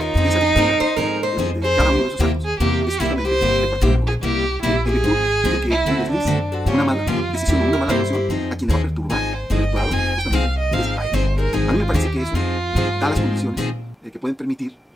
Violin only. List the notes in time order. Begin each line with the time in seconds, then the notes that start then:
0.01 D#4
1.63 C5
2.45 G#4
2.60 G4
2.85 G4
3.01 E4
3.18 B4
3.25 C5
4.07 G#4
4.23 G4
4.63 E4
4.88 G#4
5.70 E4
6.11 D4
6.67 C#4
6.92 D#4
7.08 F4
7.34 E4
9.11 G#5
9.36 C5
9.52 D#5
9.77 G5
9.93 G#5
10.19 G5
10.35 F5
10.59 D#5
10.74 F5
11.00 D#5
11.14 C5
11.39 A#4
11.54 G#4
11.80 F4
11.95 G4
12.19 E4
12.34 F4